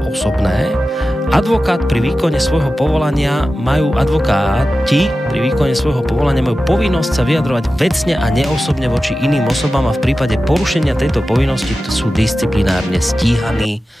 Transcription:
0.00 3.62 D#3 medium
0.00 5.74 G3 medium
0.00 3.62 C4 medium
0.00 3.62 G4 medium
0.00 0.20 C5 loud
0.20 0.33 C2 medium
0.20 0.49 D#5 loud
0.34 0.46 C2 loud
0.47 0.59 C2 loud
0.47 0.74 C5 medium
0.73 0.86 C2 loud
0.73 1.23 C5 loud
1.00 1.13 A#1 medium
1.27 1.39 C2 medium
1.27 2.29 A#4 loud
1.53 1.66 C2 loud
1.80 1.92 C2 medium
1.93 2.05 C2 loud
2.06 2.19 C2 loud
2.33 2.45 C2 medium
2.33 2.83 C5 medium
2.46 2.59 C2 medium
2.60 2.72 C2 loud
2.86 2.98 C2 medium
3.13 3.25 A#1 medium
3.39 3.51 C2 medium
3.66 3.78 C2 loud
3.66 7.87 D3 medium
3.66 7.87 A#3 medium
3.66 5.76 G4 medium
3.66 3.90 C5 loud
3.92 4.05 C2 medium
3.92 4.20 A#4 medium
4.06 4.18 C2 medium
4.19 4.31 C2 loud
4.19 4.45 C5 loud
4.46 4.58 C2 loud
4.46 4.73 D5 loud
4.59 4.71 C2 medium
4.72 4.84 C2 loud
4.72 4.98 C5 loud
4.99 5.11 C2 loud
4.99 5.53 C5 loud
5.25 5.37 A#1 medium
5.52 5.64 C2 medium
5.52 6.60 A#4 loud
5.78 5.91 C2 loud
5.78 7.89 F3 medium
5.78 7.89 F4 medium
6.05 6.17 C2 medium
6.18 6.30 C2 loud
6.31 6.44 C2 loud
6.58 6.70 C2 medium
6.58 7.11 C5 medium
6.71 6.83 C2 medium
6.84 6.97 C2 loud
7.11 7.23 C2 medium
7.37 7.50 A#1 medium
7.64 7.76 C2 medium
7.91 8.03 C2 loud
7.91 12.11 D#3 medium
7.91 8.03 D#3 medium
7.91 13.65 G3 medium
7.91 12.12 C4 medium
7.91 10.01 G4 medium
7.91 8.19 D#5 loud
7.91 kick loud
8.04 8.16 C4 medium
8.17 8.29 C2 loud
8.17 8.29 D#4 medium
8.17 8.46 F5 loud
8.31 8.43 C2 medium
8.31 8.43 G3 medium
8.44 8.56 C2 loud
8.44 8.56 D#3 medium
8.44 8.72 G5 loud
8.44 snare medium
8.57 8.69 G3 medium
8.70 8.83 C2 medium
8.70 8.82 D#3 medium
8.70 9.23 D#5 loud
8.70 kick medium
8.84 8.96 C2 loud
8.84 8.96 C4 medium
8.97 9.09 C2 loud
8.97 kick loud
9.10 9.22 C4 medium
9.23 9.36 C2 loud
9.23 9.36 D#4 medium
9.23 9.52 D#5 medium
9.37 9.49 G3 medium
9.50 9.62 A#1 medium
9.50 9.62 D#3 medium
9.50 10.05 C5 medium
9.50 snare loud
9.63 9.75 G3 medium
9.76 9.89 C2 medium
9.76 9.89 D#4 medium
9.90 10.02 C4 medium
10.03 10.15 C2 loud
10.03 10.15 D#3 medium
10.03 12.13 F4 medium
10.03 10.32 D#5 loud
10.03 kick loud
10.16 10.29 C4 medium
10.30 10.42 C2 loud
10.30 10.42 D#4 medium
10.30 10.58 D5 medium
10.43 10.55 C2 medium
10.43 10.55 G3 medium
10.56 10.68 C2 loud
10.56 10.68 D#3 medium
10.56 11.63 C5 medium
10.56 snare loud
10.69 10.82 G3 medium
10.83 10.95 C2 medium
10.83 10.95 D#3 medium
10.83 kick medium
10.96 11.08 C2 medium
10.96 11.08 C4 medium
11.09 11.21 C2 loud
11.09 kick loud
11.22 11.35 C4 medium
11.36 11.48 C2 loud
11.36 11.48 D#4 medium
11.36 kick loud
11.49 11.61 G3 medium
11.62 11.75 A#1 medium
11.62 11.74 D#3 medium
11.62 snare loud
11.76 11.88 G3 medium
11.89 12.01 C2 medium
11.89 12.01 D#4 medium
12.02 12.14 C4 medium
12.15 12.28 C2 loud
12.15 12.28 D3 medium
12.15 13.65 D3 medium
12.15 13.65 A#3 medium
12.15 13.65 G4 medium
12.15 12.44 C5 loud
12.15 kick loud
12.29 12.41 A#3 medium
12.42 12.54 C2 loud
12.42 12.54 D4 medium
12.42 13.10 A#4 medium
12.55 12.67 C2 medium
12.55 12.67 G3 medium
12.68 12.81 C2 loud
12.68 12.81 D3 medium
12.68 snare loud
12.82 12.94 G3 medium
12.95 13.07 C2 loud
12.95 13.07 D3 medium
12.95 kick medium
13.08 13.20 C2 medium
13.08 13.21 A#3 medium
13.08 13.24 C5 medium
13.22 13.34 C2 loud
13.22 13.63 A#4 medium
13.22 kick loud
13.35 13.47 A#3 medium
13.48 13.60 C2 medium
13.48 13.60 D4 medium
13.62 13.65 G3 medium
13.62 13.65 C5 loud

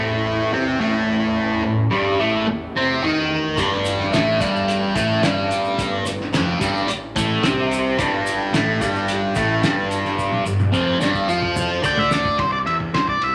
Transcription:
0.00 3.56 A1 medium
0.00 3.62 E2 medium
0.00 0.52 A2 medium
0.00 0.52 A3 loud
0.53 0.80 C3 medium
0.53 0.80 C4 medium
0.80 1.62 A2 medium
0.80 1.63 A3 loud
1.64 1.86 A2 medium
1.91 2.18 G2 medium
1.91 2.18 G3 medium
2.20 2.46 A2 medium
2.20 2.46 A3 medium
2.48 muted distorted electric guitar stroke medium
2.76 3.02 C3 medium
2.76 3.02 C4 medium
3.03 3.57 D#3 medium
3.03 3.57 D#4 loud
3.57 4.09 G1 medium
3.57 12.45 A1 medium
3.57 4.11 G2 medium
3.57 4.12 G3 loud
3.57 kick loud
3.57 closed hi-hat medium
3.57 shaker medium
3.72 snare soft
3.85 closed hi-hat medium
3.85 shaker loud
4.00 snare soft
4.12 4.38 A1 medium
4.12 4.39 A2 medium
4.12 4.39 A3 medium
4.12 snare loud
4.12 closed hi-hat medium
4.12 shaker medium
4.40 4.92 G1 medium
4.40 4.95 G2 medium
4.40 4.95 G3 medium
4.40 kick medium
4.40 closed hi-hat medium
4.40 shaker medium
4.56 shaker soft
4.68 closed hi-hat medium
4.68 shaker medium
4.95 5.21 A1 medium
4.95 5.22 A2 medium
4.95 5.22 A3 medium
4.95 kick loud
4.95 closed hi-hat medium
4.95 shaker medium
5.22 6.01 G1 medium
5.22 6.05 G2 medium
5.22 6.05 G3 loud
5.22 snare loud
5.22 closed hi-hat medium
5.22 shaker medium
5.51 closed hi-hat medium
5.51 shaker medium
5.65 shaker soft
5.79 kick medium
5.79 closed hi-hat medium
5.79 shaker medium
6.05 6.31 G1 medium
6.05 6.28 G2 medium
6.05 closed hi-hat medium
6.05 shaker loud
6.21 snare soft
6.33 6.59 F1 medium
6.33 6.60 F2 medium
6.33 6.60 F3 medium
6.33 snare loud
6.33 closed hi-hat medium
6.33 shaker medium
6.60 6.86 G1 medium
6.60 6.87 G2 medium
6.60 6.87 G3 medium
6.60 kick loud
6.60 closed hi-hat medium
6.60 shaker medium
6.77 shaker soft
6.88 muted distorted electric guitar stroke medium
6.88 muted fingered electric bass stroke soft
6.88 closed hi-hat medium
6.88 shaker medium
7.16 7.42 A1 medium
7.16 7.43 A2 medium
7.16 7.43 A3 medium
7.16 kick loud
7.16 closed hi-hat medium
7.16 shaker medium
7.43 7.94 C2 medium
7.43 7.98 C3 medium
7.43 7.98 C4 medium
7.43 snare loud
7.43 closed hi-hat medium
7.43 shaker medium
7.71 closed hi-hat medium
7.71 shaker medium
7.98 8.50 G1 medium
7.98 8.53 G2 medium
7.98 8.53 G3 loud
7.98 kick loud
7.98 closed hi-hat medium
7.98 shaker medium
8.27 closed hi-hat medium
8.27 shaker loud
8.52 8.79 A1 medium
8.52 8.80 A2 medium
8.52 8.81 A3 medium
8.52 snare loud
8.52 closed hi-hat medium
8.52 shaker medium
8.81 9.33 G1 medium
8.81 9.35 G2 medium
8.81 9.36 G3 medium
8.81 kick loud
8.81 closed hi-hat medium
8.81 shaker medium
8.95 shaker soft
9.08 closed hi-hat medium
9.08 shaker medium
9.35 9.62 A1 medium
9.35 9.63 A2 medium
9.35 9.63 A3 medium
9.35 kick loud
9.35 closed hi-hat medium
9.35 shaker medium
9.63 10.42 G1 medium
9.63 10.44 G2 medium
9.63 10.46 G3 medium
9.63 snare loud
9.63 closed hi-hat medium
9.63 shaker medium
9.91 closed hi-hat medium
9.91 shaker medium
10.05 snare soft
10.05 shaker soft
10.19 kick medium
10.19 shaker medium
10.32 high tom soft
10.45 10.72 G1 medium
10.45 10.68 G2 medium
10.45 shaker medium
10.60 high tom soft
10.60 shaker soft
10.72 10.99 F1 medium
10.72 11.00 F2 medium
10.72 11.00 F3 medium
10.72 kick medium
10.72 shaker medium
11.00 11.26 G1 medium
11.00 11.27 G2 medium
11.00 11.28 G3 medium
11.00 snare medium
11.00 shaker medium
11.15 kick medium
11.15 shaker soft
11.28 11.79 F2 medium
11.28 11.82 F3 medium
11.28 11.83 F4 medium
11.28 shaker medium
11.42 kick medium
11.56 mid tom medium
11.56 shaker loud
11.83 12.35 D2 medium
11.83 12.38 D3 medium
11.83 12.38 D4 loud
11.83 11.99 G5 medium
11.83 kick medium
11.83 shaker medium
11.97 12.12 E5 medium
11.97 floor tom medium
12.11 12.39 D5 medium
12.11 snare medium
12.11 shaker medium
12.25 kick medium
12.39 12.63 C2 medium
12.39 12.52 C5 medium
12.39 kick medium
12.39 ride medium
12.52 12.57 D5 medium
12.66 12.90 E2 medium
12.66 12.74 E5 medium
12.66 ride medium
12.80 kick soft
12.93 13.17 C2 medium
12.93 13.09 C5 medium
12.93 snare medium
12.93 ride medium
13.08 13.23 D5 medium
13.08 kick medium
13.21 13.35 C2 medium
13.21 13.35 E5 medium
13.21 ride soft

